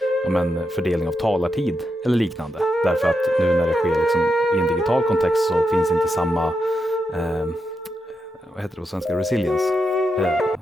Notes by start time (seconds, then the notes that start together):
Already playing: A4 C5
2.58 A4
2.73 A#4
2.86 C5
3.00 C#5
3.12 C5
3.74 A#4
3.80 A4
3.89 A#4
4.78 A4
9.01 C5
9.05 D#5
9.45 F#4
10.24 F5
10.40 A4